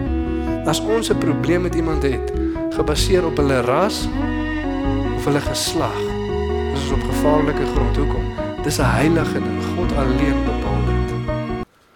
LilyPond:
<<
  \new Staff \with { instrumentName = "String section" } { \time 7/4 \key gis \minor \tempo 4 = 144 r1. r4 | <fis'' ais'' b''>1.~ <fis'' ais'' b''>4~ | <fis'' ais'' b''>1.~ <fis'' ais'' b''>4 | <ais' dis'' cis'''>1.~ <ais' dis'' cis'''>4 | }
  \new Staff \with { instrumentName = "Grand piano" } { \time 7/4 \key gis \minor r8 fis'8 e'8 e'4 b8 b4 fis'8 gis'8 fis'4 e'8 gis'8 | r8 gis'8 fis'8 fis'4 b8 b4 fis'8 gis'8 fis'4 dis'8 fis'8 | r8 gis'8 fis'8 fis'4 b8 b4 fis'8 gis'8 fis'4 dis'8 fis'8 | r8 gis'8 fis'8 fis'4 b8 b4 fis'8 gis'8 fis'4 dis'8 fis'8 | }
  \new Staff \with { instrumentName = "Vibraphone" } { \time 7/4 \key gis \minor e'1 fis'4 gis'8 e'4 r8 | fis'2 dis'1~ dis'4 | gis'2 fis'1~ fis'4 | cis'4 dis'1. | }
  \new Staff \with { instrumentName = "Cello" } { \time 7/4 \key gis \minor b2 dis'8 cis'4 r2. r8 | ais4. b4. dis'4 cis'4 b4 r4 | gis4. ais4. cis'4 b4 ais4 r4 | gis4. ais4. cis'4 b4 ais4 ais4 | }
  \new Staff \with { instrumentName = "Upright bass" } { \clef bass \time 7/4 \key gis \minor cis,8 cis,8 gis,,4. b,,16 b,,4.~ b,,16 cis,4 cis,16 r16 cis16 r16 b,,16 cis,16 | gis,,8 gis,,8 dis,4. fis,,16 fis,,4.~ fis,,16 gis,,4 gis,,16 r16 gis,16 r16 fis,,16 gis,,16~ | gis,,8 gis,,8 dis,4. fis,,16 fis,,4.~ fis,,16 gis,,4 gis,,16 r16 gis,16 r16 fis,,16 gis,,16 | b,,8 b,,8 fis,4. ais,,16 ais,,4.~ ais,,16 b,,4 b,,16 r16 b,16 r16 ais,,16 r16 | }
>>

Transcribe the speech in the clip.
As ons 'n probleem met iemand het, gebaseer op hulle ras of hulle geslag, is ons op gevaarlike grond. Hoekom? Dis 'n heilige ding. God alleen bepaal dit.